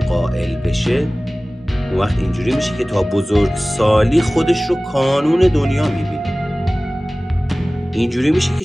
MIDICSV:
0, 0, Header, 1, 6, 480
1, 0, Start_track
1, 0, Key_signature, 6, "major"
1, 0, Tempo, 831025
1, 14, Time_signature, 4, 2, 24, 8
1, 4966, End_track
2, 0, Start_track
2, 0, Title_t, "Synth keys"
2, 0, Program_c, 0, 88
2, 0, Note_on_c, 0, 75, 86
2, 1452, Note_off_c, 0, 75, 0
2, 1458, Note_on_c, 0, 75, 92
2, 1913, Note_off_c, 0, 75, 0
2, 1938, Note_on_c, 0, 77, 96
2, 2419, Note_on_c, 0, 78, 107
2, 2431, Note_off_c, 0, 77, 0
2, 2650, Note_off_c, 0, 78, 0
2, 2657, Note_on_c, 0, 78, 98
2, 3258, Note_on_c, 0, 77, 87
2, 3274, Note_off_c, 0, 78, 0
2, 3614, Note_off_c, 0, 77, 0
2, 3621, Note_on_c, 0, 77, 91
2, 3855, Note_on_c, 0, 78, 84
2, 3865, Note_off_c, 0, 77, 0
2, 4966, Note_off_c, 0, 78, 0
2, 4966, End_track
3, 0, Start_track
3, 0, Title_t, "Clean electric guitar"
3, 0, Program_c, 1, 27
3, 0, Note_on_c, 1, 54, 49
3, 0, Note_on_c, 1, 58, 56
3, 0, Note_on_c, 1, 63, 57
3, 969, Note_off_c, 1, 63, 0
3, 975, Note_off_c, 1, 54, 0
3, 977, Note_on_c, 1, 54, 96
3, 983, Note_off_c, 1, 58, 0
3, 986, Note_on_c, 1, 58, 91
3, 992, Note_on_c, 1, 63, 100
3, 1922, Note_off_c, 1, 54, 0
3, 1925, Note_on_c, 1, 54, 72
3, 1932, Note_off_c, 1, 58, 0
3, 1934, Note_on_c, 1, 58, 71
3, 1943, Note_off_c, 1, 63, 0
3, 1946, Note_on_c, 1, 68, 80
3, 2892, Note_off_c, 1, 54, 0
3, 2894, Note_off_c, 1, 58, 0
3, 2894, Note_on_c, 1, 54, 73
3, 2896, Note_on_c, 1, 58, 81
3, 2902, Note_off_c, 1, 68, 0
3, 2904, Note_on_c, 1, 68, 88
3, 3605, Note_off_c, 1, 68, 0
3, 3608, Note_on_c, 1, 68, 65
3, 3624, Note_off_c, 1, 58, 0
3, 3625, Note_off_c, 1, 54, 0
3, 3626, Note_on_c, 1, 58, 54
3, 3630, Note_on_c, 1, 54, 50
3, 4804, Note_off_c, 1, 54, 0
3, 4807, Note_on_c, 1, 54, 82
3, 4810, Note_off_c, 1, 58, 0
3, 4813, Note_on_c, 1, 58, 95
3, 4814, Note_off_c, 1, 68, 0
3, 4817, Note_on_c, 1, 68, 100
3, 4966, Note_off_c, 1, 54, 0
3, 4966, Note_off_c, 1, 58, 0
3, 4966, Note_off_c, 1, 68, 0
3, 4966, End_track
4, 0, Start_track
4, 0, Title_t, "Reed electric piano"
4, 0, Program_c, 2, 4
4, 0, Control_c, 2, 64, 127
4, 0, Note_on_c, 2, 54, 65
4, 0, Note_on_c, 2, 59, 63
4, 0, Note_on_c, 2, 63, 68
4, 0, Note_on_c, 2, 70, 74
4, 347, Note_off_c, 2, 54, 0
4, 349, Note_off_c, 2, 59, 0
4, 350, Note_off_c, 2, 63, 0
4, 353, Note_off_c, 2, 70, 0
4, 490, Note_on_c, 2, 54, 75
4, 493, Note_on_c, 2, 59, 70
4, 499, Note_on_c, 2, 63, 79
4, 501, Note_on_c, 2, 70, 87
4, 1083, Note_off_c, 2, 54, 0
4, 1084, Note_off_c, 2, 59, 0
4, 1087, Note_off_c, 2, 63, 0
4, 1088, Note_off_c, 2, 70, 0
4, 1932, Note_on_c, 2, 54, 65
4, 1937, Note_on_c, 2, 58, 61
4, 1941, Control_c, 2, 64, 0
4, 1941, Note_on_c, 2, 65, 59
4, 1945, Note_on_c, 2, 68, 71
4, 2035, Control_c, 2, 64, 127
4, 2229, Note_off_c, 2, 54, 0
4, 2231, Note_off_c, 2, 58, 0
4, 2233, Note_off_c, 2, 65, 0
4, 2235, Note_off_c, 2, 68, 0
4, 2410, Note_on_c, 2, 54, 69
4, 2415, Note_on_c, 2, 58, 61
4, 2421, Note_on_c, 2, 53, 61
4, 2424, Note_on_c, 2, 68, 77
4, 3003, Note_off_c, 2, 54, 0
4, 3005, Note_off_c, 2, 58, 0
4, 3008, Note_off_c, 2, 53, 0
4, 3010, Note_off_c, 2, 68, 0
4, 3608, Note_on_c, 2, 54, 62
4, 3610, Note_on_c, 2, 58, 67
4, 3617, Note_on_c, 2, 53, 62
4, 3622, Control_c, 2, 64, 0
4, 3622, Note_on_c, 2, 68, 74
4, 3720, Control_c, 2, 64, 127
4, 4187, Note_off_c, 2, 54, 0
4, 4188, Note_off_c, 2, 58, 0
4, 4192, Note_off_c, 2, 53, 0
4, 4194, Note_off_c, 2, 68, 0
4, 4333, Note_on_c, 2, 54, 68
4, 4334, Note_on_c, 2, 58, 60
4, 4341, Note_on_c, 2, 53, 66
4, 4345, Note_on_c, 2, 68, 68
4, 4924, Note_off_c, 2, 54, 0
4, 4925, Note_off_c, 2, 58, 0
4, 4928, Note_off_c, 2, 53, 0
4, 4930, Note_off_c, 2, 68, 0
4, 4966, End_track
5, 0, Start_track
5, 0, Title_t, "Picked electric bass"
5, 0, Program_c, 3, 34
5, 10, Note_on_c, 3, 35, 96
5, 300, Note_off_c, 3, 35, 0
5, 374, Note_on_c, 3, 34, 80
5, 951, Note_off_c, 3, 34, 0
5, 970, Note_on_c, 3, 30, 84
5, 1164, Note_off_c, 3, 30, 0
5, 1210, Note_on_c, 3, 34, 85
5, 1596, Note_off_c, 3, 34, 0
5, 1935, Note_on_c, 3, 30, 93
5, 2223, Note_off_c, 3, 30, 0
5, 2296, Note_on_c, 3, 34, 80
5, 2897, Note_off_c, 3, 34, 0
5, 2897, Note_on_c, 3, 32, 81
5, 3088, Note_off_c, 3, 32, 0
5, 3134, Note_on_c, 3, 32, 85
5, 3518, Note_off_c, 3, 32, 0
5, 3619, Note_on_c, 3, 30, 85
5, 3809, Note_off_c, 3, 30, 0
5, 3855, Note_on_c, 3, 30, 97
5, 4143, Note_off_c, 3, 30, 0
5, 4218, Note_on_c, 3, 29, 71
5, 4793, Note_off_c, 3, 29, 0
5, 4814, Note_on_c, 3, 29, 81
5, 4966, Note_off_c, 3, 29, 0
5, 4966, End_track
6, 0, Start_track
6, 0, Title_t, "Drums"
6, 6, Note_on_c, 9, 42, 82
6, 10, Note_on_c, 9, 36, 112
6, 64, Note_off_c, 9, 42, 0
6, 68, Note_off_c, 9, 36, 0
6, 249, Note_on_c, 9, 42, 69
6, 306, Note_off_c, 9, 42, 0
6, 373, Note_on_c, 9, 36, 84
6, 431, Note_off_c, 9, 36, 0
6, 490, Note_on_c, 9, 42, 78
6, 492, Note_on_c, 9, 39, 75
6, 498, Note_on_c, 9, 38, 116
6, 548, Note_off_c, 9, 42, 0
6, 549, Note_off_c, 9, 39, 0
6, 556, Note_off_c, 9, 38, 0
6, 734, Note_on_c, 9, 42, 69
6, 792, Note_off_c, 9, 42, 0
6, 972, Note_on_c, 9, 36, 77
6, 975, Note_on_c, 9, 42, 84
6, 1029, Note_off_c, 9, 36, 0
6, 1033, Note_off_c, 9, 42, 0
6, 1211, Note_on_c, 9, 36, 79
6, 1213, Note_on_c, 9, 42, 84
6, 1269, Note_off_c, 9, 36, 0
6, 1271, Note_off_c, 9, 42, 0
6, 1445, Note_on_c, 9, 42, 82
6, 1456, Note_on_c, 9, 39, 84
6, 1458, Note_on_c, 9, 38, 102
6, 1503, Note_off_c, 9, 42, 0
6, 1514, Note_off_c, 9, 39, 0
6, 1515, Note_off_c, 9, 38, 0
6, 1578, Note_on_c, 9, 42, 42
6, 1636, Note_off_c, 9, 42, 0
6, 1694, Note_on_c, 9, 42, 64
6, 1752, Note_off_c, 9, 42, 0
6, 1936, Note_on_c, 9, 36, 126
6, 1937, Note_on_c, 9, 42, 90
6, 1994, Note_off_c, 9, 36, 0
6, 1994, Note_off_c, 9, 42, 0
6, 2177, Note_on_c, 9, 42, 63
6, 2235, Note_off_c, 9, 42, 0
6, 2296, Note_on_c, 9, 36, 82
6, 2354, Note_off_c, 9, 36, 0
6, 2415, Note_on_c, 9, 39, 77
6, 2417, Note_on_c, 9, 42, 78
6, 2425, Note_on_c, 9, 38, 110
6, 2472, Note_off_c, 9, 39, 0
6, 2474, Note_off_c, 9, 42, 0
6, 2483, Note_off_c, 9, 38, 0
6, 2660, Note_on_c, 9, 42, 71
6, 2718, Note_off_c, 9, 42, 0
6, 2902, Note_on_c, 9, 42, 77
6, 2960, Note_off_c, 9, 42, 0
6, 3133, Note_on_c, 9, 36, 87
6, 3138, Note_on_c, 9, 42, 90
6, 3191, Note_off_c, 9, 36, 0
6, 3195, Note_off_c, 9, 42, 0
6, 3369, Note_on_c, 9, 42, 86
6, 3377, Note_on_c, 9, 39, 83
6, 3382, Note_on_c, 9, 38, 106
6, 3427, Note_off_c, 9, 42, 0
6, 3435, Note_off_c, 9, 39, 0
6, 3439, Note_off_c, 9, 38, 0
6, 3495, Note_on_c, 9, 42, 43
6, 3553, Note_off_c, 9, 42, 0
6, 3610, Note_on_c, 9, 42, 69
6, 3668, Note_off_c, 9, 42, 0
6, 3854, Note_on_c, 9, 42, 99
6, 3855, Note_on_c, 9, 36, 117
6, 3912, Note_off_c, 9, 42, 0
6, 3913, Note_off_c, 9, 36, 0
6, 4095, Note_on_c, 9, 42, 64
6, 4152, Note_off_c, 9, 42, 0
6, 4216, Note_on_c, 9, 36, 81
6, 4274, Note_off_c, 9, 36, 0
6, 4330, Note_on_c, 9, 42, 79
6, 4334, Note_on_c, 9, 39, 75
6, 4339, Note_on_c, 9, 38, 108
6, 4388, Note_off_c, 9, 42, 0
6, 4392, Note_off_c, 9, 39, 0
6, 4397, Note_off_c, 9, 38, 0
6, 4580, Note_on_c, 9, 42, 71
6, 4638, Note_off_c, 9, 42, 0
6, 4821, Note_on_c, 9, 42, 88
6, 4879, Note_off_c, 9, 42, 0
6, 4966, End_track
0, 0, End_of_file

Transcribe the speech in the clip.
قائل بشه اون وقت اینجوری میشه که تا بزرگ سالی خودش رو کانون دنیا می‌بینه. اینجوری میشه که